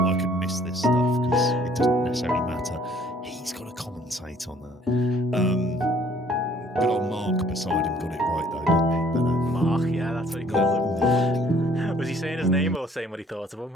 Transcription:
0, 0, Header, 1, 2, 480
1, 0, Start_track
1, 0, Key_signature, 5, "major"
1, 0, Tempo, 949367
1, 420, Time_signature, 4, 2, 24, 8
1, 904, Tempo, 1027397
1, 2344, Tempo, 964630
1, 2824, Tempo, 940439
1, 6355, End_track
2, 0, Start_track
2, 0, Title_t, "Felt piano"
2, 0, Program_c, 0, 0
2, 0, Note_on_c, 0, 42, 56
2, 0, Note_on_c, 0, 76, 64
2, 0, Note_on_c, 0, 85, 85
2, 43, Control_c, 0, 64, 127
2, 285, Note_off_c, 0, 76, 0
2, 285, Note_off_c, 0, 85, 0
2, 405, Note_off_c, 0, 42, 0
2, 422, Note_on_c, 0, 82, 78
2, 425, Note_on_c, 0, 47, 60
2, 426, Control_c, 0, 64, 0
2, 430, Note_on_c, 0, 75, 63
2, 505, Control_c, 0, 64, 127
2, 649, Note_off_c, 0, 75, 0
2, 668, Note_on_c, 0, 80, 73
2, 669, Note_off_c, 0, 82, 0
2, 671, Note_on_c, 0, 71, 56
2, 892, Note_off_c, 0, 71, 0
2, 907, Note_on_c, 0, 59, 40
2, 908, Note_on_c, 0, 63, 37
2, 910, Note_on_c, 0, 66, 46
2, 911, Note_on_c, 0, 78, 68
2, 914, Note_off_c, 0, 80, 0
2, 914, Note_on_c, 0, 71, 52
2, 1123, Note_off_c, 0, 71, 0
2, 1138, Note_on_c, 0, 83, 70
2, 1145, Note_off_c, 0, 78, 0
2, 1145, Note_on_c, 0, 75, 57
2, 1852, Note_off_c, 0, 83, 0
2, 1855, Note_off_c, 0, 75, 0
2, 2326, Note_off_c, 0, 47, 0
2, 2326, Note_off_c, 0, 59, 0
2, 2326, Note_off_c, 0, 63, 0
2, 2327, Note_off_c, 0, 66, 0
2, 2343, Note_on_c, 0, 47, 50
2, 2350, Control_c, 0, 64, 0
2, 2447, Control_c, 0, 64, 127
2, 2573, Note_on_c, 0, 75, 52
2, 2586, Note_on_c, 0, 54, 39
2, 2810, Note_on_c, 0, 78, 59
2, 2822, Note_on_c, 0, 63, 42
2, 2826, Note_off_c, 0, 75, 0
2, 3060, Note_on_c, 0, 80, 66
2, 3069, Note_off_c, 0, 78, 0
2, 3294, Note_on_c, 0, 78, 69
2, 3304, Note_on_c, 0, 71, 48
2, 3305, Note_on_c, 0, 75, 48
2, 3311, Note_off_c, 0, 80, 0
2, 3312, Note_on_c, 0, 66, 47
2, 3529, Note_off_c, 0, 54, 0
2, 3548, Note_on_c, 0, 54, 42
2, 3769, Note_off_c, 0, 63, 0
2, 3778, Note_on_c, 0, 80, 73
2, 3790, Note_on_c, 0, 63, 42
2, 3798, Note_off_c, 0, 78, 0
2, 4029, Note_on_c, 0, 82, 75
2, 4035, Note_off_c, 0, 80, 0
2, 4252, Note_off_c, 0, 71, 0
2, 4253, Note_off_c, 0, 75, 0
2, 4254, Note_off_c, 0, 47, 0
2, 4255, Note_off_c, 0, 54, 0
2, 4256, Note_off_c, 0, 66, 0
2, 4260, Note_off_c, 0, 63, 0
2, 4268, Note_on_c, 0, 83, 86
2, 4275, Note_on_c, 0, 79, 57
2, 4276, Note_on_c, 0, 40, 53
2, 4278, Note_on_c, 0, 76, 61
2, 4280, Note_off_c, 0, 82, 0
2, 4282, Control_c, 0, 64, 0
2, 4381, Control_c, 0, 64, 127
2, 4512, Note_on_c, 0, 47, 46
2, 4752, Note_on_c, 0, 52, 48
2, 5208, Note_off_c, 0, 79, 0
2, 5209, Note_off_c, 0, 76, 0
2, 5227, Note_on_c, 0, 79, 73
2, 5231, Note_on_c, 0, 55, 47
2, 5232, Note_on_c, 0, 71, 52
2, 5236, Note_on_c, 0, 76, 55
2, 5254, Note_off_c, 0, 83, 0
2, 5448, Note_off_c, 0, 47, 0
2, 5452, Note_off_c, 0, 79, 0
2, 5466, Note_off_c, 0, 71, 0
2, 5468, Note_on_c, 0, 79, 72
2, 5469, Note_off_c, 0, 76, 0
2, 5474, Note_on_c, 0, 71, 49
2, 5475, Note_on_c, 0, 47, 45
2, 5476, Note_on_c, 0, 76, 49
2, 5690, Note_off_c, 0, 52, 0
2, 5711, Note_on_c, 0, 52, 44
2, 5925, Note_off_c, 0, 79, 0
2, 6163, Note_off_c, 0, 40, 0
2, 6164, Note_off_c, 0, 55, 0
2, 6165, Note_off_c, 0, 47, 0
2, 6165, Note_off_c, 0, 71, 0
2, 6166, Note_off_c, 0, 76, 0
2, 6170, Note_off_c, 0, 52, 0
2, 6188, Note_on_c, 0, 42, 59
2, 6190, Control_c, 0, 64, 0
2, 6282, Control_c, 0, 64, 127
2, 6355, Note_off_c, 0, 42, 0
2, 6355, End_track
0, 0, End_of_file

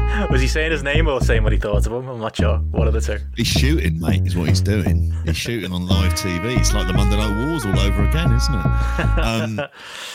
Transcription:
0, 0, Header, 1, 3, 480
1, 0, Start_track
1, 0, Key_signature, -6, "minor"
1, 0, Tempo, 521739
1, 1834, Time_signature, 4, 2, 24, 8
1, 8555, End_track
2, 0, Start_track
2, 0, Title_t, "Cor anglais"
2, 0, Program_c, 0, 69
2, 0, Note_on_c, 0, 68, 106
2, 400, Note_off_c, 0, 68, 0
2, 5447, Note_on_c, 0, 63, 99
2, 6169, Note_on_c, 0, 66, 109
2, 6183, Note_off_c, 0, 63, 0
2, 6405, Note_on_c, 0, 68, 105
2, 6419, Note_off_c, 0, 66, 0
2, 6645, Note_on_c, 0, 70, 113
2, 6659, Note_off_c, 0, 68, 0
2, 7013, Note_on_c, 0, 66, 100
2, 7027, Note_off_c, 0, 70, 0
2, 7128, Note_on_c, 0, 63, 102
2, 7142, Note_off_c, 0, 66, 0
2, 7494, Note_on_c, 0, 61, 98
2, 7508, Note_off_c, 0, 63, 0
2, 8555, Note_off_c, 0, 61, 0
2, 8555, End_track
3, 0, Start_track
3, 0, Title_t, "Log drum bass"
3, 0, Program_c, 1, 39
3, 0, Note_on_c, 1, 34, 114
3, 241, Note_off_c, 1, 34, 0
3, 278, Note_on_c, 1, 34, 95
3, 634, Note_on_c, 1, 32, 104
3, 648, Note_off_c, 1, 34, 0
3, 849, Note_off_c, 1, 32, 0
3, 875, Note_on_c, 1, 32, 94
3, 986, Note_off_c, 1, 32, 0
3, 1116, Note_on_c, 1, 34, 93
3, 1227, Note_off_c, 1, 34, 0
3, 1241, Note_on_c, 1, 30, 88
3, 1343, Note_off_c, 1, 30, 0
3, 1355, Note_on_c, 1, 32, 92
3, 1466, Note_off_c, 1, 32, 0
3, 1595, Note_on_c, 1, 34, 86
3, 1707, Note_off_c, 1, 34, 0
3, 2201, Note_on_c, 1, 39, 95
3, 2519, Note_off_c, 1, 39, 0
3, 2554, Note_on_c, 1, 37, 101
3, 3033, Note_on_c, 1, 34, 97
3, 3047, Note_off_c, 1, 37, 0
3, 3249, Note_off_c, 1, 34, 0
3, 3273, Note_on_c, 1, 37, 106
3, 3516, Note_on_c, 1, 39, 88
3, 3529, Note_off_c, 1, 37, 0
3, 3730, Note_off_c, 1, 39, 0
3, 3754, Note_on_c, 1, 42, 108
3, 4082, Note_off_c, 1, 42, 0
3, 4122, Note_on_c, 1, 42, 97
3, 4439, Note_off_c, 1, 42, 0
3, 4474, Note_on_c, 1, 40, 103
3, 4905, Note_off_c, 1, 40, 0
3, 5434, Note_on_c, 1, 40, 92
3, 5649, Note_off_c, 1, 40, 0
3, 6040, Note_on_c, 1, 32, 100
3, 6358, Note_off_c, 1, 32, 0
3, 6394, Note_on_c, 1, 34, 107
3, 6875, Note_on_c, 1, 32, 86
3, 6889, Note_off_c, 1, 34, 0
3, 7090, Note_off_c, 1, 32, 0
3, 7115, Note_on_c, 1, 34, 108
3, 7330, Note_off_c, 1, 34, 0
3, 7353, Note_on_c, 1, 35, 87
3, 7569, Note_off_c, 1, 35, 0
3, 7594, Note_on_c, 1, 34, 110
3, 7922, Note_off_c, 1, 34, 0
3, 7960, Note_on_c, 1, 34, 115
3, 8278, Note_off_c, 1, 34, 0
3, 8315, Note_on_c, 1, 32, 104
3, 8530, Note_off_c, 1, 32, 0
3, 8555, End_track
0, 0, End_of_file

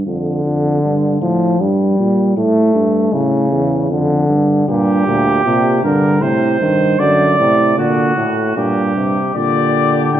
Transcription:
0, 0, Header, 1, 5, 480
1, 0, Start_track
1, 0, Key_signature, -2, "minor"
1, 0, Tempo, 769231
1, 39, Time_signature, 3, 2, 24, 8
1, 3879, Tempo, 783290
1, 6319, End_track
2, 0, Start_track
2, 0, Title_t, "Trumpet"
2, 0, Program_c, 0, 56
2, 5801, Note_on_c, 0, 74, 66
2, 6256, Note_off_c, 0, 74, 0
2, 6280, Note_on_c, 0, 79, 64
2, 6319, Note_off_c, 0, 79, 0
2, 6319, End_track
3, 0, Start_track
3, 0, Title_t, "Flugelhorn"
3, 0, Program_c, 1, 56
3, 2923, Note_on_c, 1, 67, 105
3, 3617, Note_off_c, 1, 67, 0
3, 3644, Note_on_c, 1, 70, 78
3, 3879, Note_on_c, 1, 72, 88
3, 3888, Note_off_c, 1, 70, 0
3, 4355, Note_on_c, 1, 74, 106
3, 4364, Note_off_c, 1, 72, 0
3, 4836, Note_off_c, 1, 74, 0
3, 4841, Note_on_c, 1, 66, 88
3, 5310, Note_off_c, 1, 66, 0
3, 5321, Note_on_c, 1, 67, 86
3, 5792, Note_off_c, 1, 67, 0
3, 5807, Note_on_c, 1, 67, 74
3, 6319, Note_off_c, 1, 67, 0
3, 6319, End_track
4, 0, Start_track
4, 0, Title_t, "Euphonium"
4, 0, Program_c, 2, 58
4, 38, Note_on_c, 2, 50, 85
4, 735, Note_off_c, 2, 50, 0
4, 759, Note_on_c, 2, 53, 79
4, 1003, Note_on_c, 2, 55, 83
4, 1012, Note_off_c, 2, 53, 0
4, 1477, Note_off_c, 2, 55, 0
4, 1481, Note_on_c, 2, 57, 90
4, 1957, Note_on_c, 2, 49, 88
4, 1966, Note_off_c, 2, 57, 0
4, 2435, Note_off_c, 2, 49, 0
4, 2440, Note_on_c, 2, 50, 84
4, 2910, Note_off_c, 2, 50, 0
4, 2926, Note_on_c, 2, 46, 75
4, 3158, Note_off_c, 2, 46, 0
4, 3165, Note_on_c, 2, 46, 69
4, 3397, Note_off_c, 2, 46, 0
4, 3403, Note_on_c, 2, 48, 78
4, 3636, Note_off_c, 2, 48, 0
4, 3649, Note_on_c, 2, 50, 75
4, 3880, Note_off_c, 2, 50, 0
4, 3887, Note_on_c, 2, 48, 70
4, 4116, Note_off_c, 2, 48, 0
4, 4119, Note_on_c, 2, 51, 69
4, 4352, Note_off_c, 2, 51, 0
4, 4355, Note_on_c, 2, 50, 71
4, 4591, Note_off_c, 2, 50, 0
4, 4596, Note_on_c, 2, 48, 69
4, 4838, Note_on_c, 2, 50, 69
4, 4847, Note_off_c, 2, 48, 0
4, 5074, Note_off_c, 2, 50, 0
4, 5077, Note_on_c, 2, 45, 69
4, 5313, Note_off_c, 2, 45, 0
4, 5316, Note_on_c, 2, 46, 69
4, 5553, Note_off_c, 2, 46, 0
4, 5563, Note_on_c, 2, 48, 64
4, 5797, Note_off_c, 2, 48, 0
4, 5801, Note_on_c, 2, 50, 71
4, 6319, Note_off_c, 2, 50, 0
4, 6319, End_track
5, 0, Start_track
5, 0, Title_t, "Tuba"
5, 0, Program_c, 3, 58
5, 39, Note_on_c, 3, 41, 66
5, 275, Note_off_c, 3, 41, 0
5, 279, Note_on_c, 3, 41, 61
5, 515, Note_off_c, 3, 41, 0
5, 521, Note_on_c, 3, 43, 66
5, 754, Note_off_c, 3, 43, 0
5, 758, Note_on_c, 3, 45, 65
5, 995, Note_off_c, 3, 45, 0
5, 999, Note_on_c, 3, 43, 67
5, 1234, Note_off_c, 3, 43, 0
5, 1242, Note_on_c, 3, 46, 67
5, 1470, Note_off_c, 3, 46, 0
5, 1474, Note_on_c, 3, 45, 74
5, 1709, Note_off_c, 3, 45, 0
5, 1715, Note_on_c, 3, 43, 68
5, 1949, Note_off_c, 3, 43, 0
5, 1954, Note_on_c, 3, 45, 68
5, 2189, Note_off_c, 3, 45, 0
5, 2194, Note_on_c, 3, 40, 72
5, 2435, Note_on_c, 3, 41, 69
5, 2445, Note_off_c, 3, 40, 0
5, 2674, Note_off_c, 3, 41, 0
5, 2677, Note_on_c, 3, 43, 73
5, 2913, Note_off_c, 3, 43, 0
5, 2920, Note_on_c, 3, 43, 83
5, 3155, Note_off_c, 3, 43, 0
5, 3161, Note_on_c, 3, 38, 69
5, 3395, Note_off_c, 3, 38, 0
5, 3398, Note_on_c, 3, 46, 75
5, 3633, Note_off_c, 3, 46, 0
5, 3639, Note_on_c, 3, 43, 74
5, 3881, Note_on_c, 3, 45, 74
5, 3890, Note_off_c, 3, 43, 0
5, 4113, Note_off_c, 3, 45, 0
5, 4117, Note_on_c, 3, 43, 70
5, 4351, Note_off_c, 3, 43, 0
5, 4355, Note_on_c, 3, 42, 79
5, 4591, Note_off_c, 3, 42, 0
5, 4596, Note_on_c, 3, 45, 72
5, 4830, Note_off_c, 3, 45, 0
5, 4834, Note_on_c, 3, 46, 74
5, 5070, Note_off_c, 3, 46, 0
5, 5075, Note_on_c, 3, 45, 67
5, 5312, Note_off_c, 3, 45, 0
5, 5319, Note_on_c, 3, 43, 64
5, 5695, Note_off_c, 3, 43, 0
5, 5799, Note_on_c, 3, 46, 68
5, 6255, Note_off_c, 3, 46, 0
5, 6279, Note_on_c, 3, 45, 62
5, 6319, Note_off_c, 3, 45, 0
5, 6319, End_track
0, 0, End_of_file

